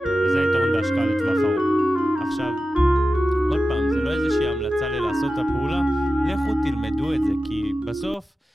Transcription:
<<
  \new Staff \with { instrumentName = "Clarinet" } { \time 7/4 \key des \major \tempo 4 = 155 bes'2 c''4 bes'8 aes'8 ges'4 f'8 ees'8 ees'4 | f'4 ges'4 aes'4 bes'4 aes'8. r16 aes'8. f'16 ees'8 des'8~ | des'1. r4 | }
  \new Staff \with { instrumentName = "Vibraphone" } { \time 7/4 \key des \major ges'8 des'8 r8 ees'8 des'8 ees'8 des'8 r8 ees'8 des'8 ees'8 des'8 f'8 ees'8 | f'8 aes'8 f'8 ees'8 f'8 des'8 c'8 ees'8 f'8 aes'8 aes'8 f'8 des'8 ees'8 | f'8 des'8 f'8 ees'8 des'8 ees'8 des'8 ees'8 ees'8 des'8 ees'8 des'8 f'8 ees'8 | }
  \new Staff \with { instrumentName = "Upright bass" } { \clef bass \time 7/4 \key des \major ges,1.~ ges,4 | des,1.~ des,4 | des,1.~ des,4 | }
>>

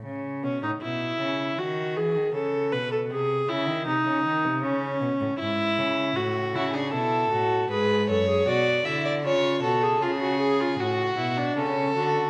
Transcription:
<<
  \new Staff \with { instrumentName = "Violin" } { \time 4/4 \key fis \minor \tempo 4 = 78 r1 | r1 | r8 fis'16 gis'16 a'4 b'8 cis''8 d''8 e''16 d''16 | cis''8 a'8 gis'4 fis'4 a'4 | }
  \new Staff \with { instrumentName = "Viola" } { \time 4/4 \key fis \minor r8 cis'16 dis'16 e'4 fis'8 gis'8 a'8 b'16 a'16 | gis'8 e'8 dis'4 cis'4 e'4 | fis'8 e'16 d'16 e'8 fis'8 gis'8 a'16 gis'16 fis'8 e'8 | eis'8 fis'16 gis'16 eis'16 fis'16 gis'16 eis'16 fis'8 e'16 d'16 cis'8 fis'8 | }
  \new Staff \with { instrumentName = "Cello" } { \clef bass \time 4/4 \key fis \minor cis8 b,16 a,16 b,8 cis8 dis8 e16 dis16 cis8 b,8 | bis,8 cis16 dis16 bis,16 cis16 dis16 bis,16 cis8 b,16 a,16 gis,8 cis8 | a,8 cis8 b,8 a,8 gis,8 fis,8 b,8 d8 | cis8 b,8 cis4 a,8 b,8 cis8 d8 | }
>>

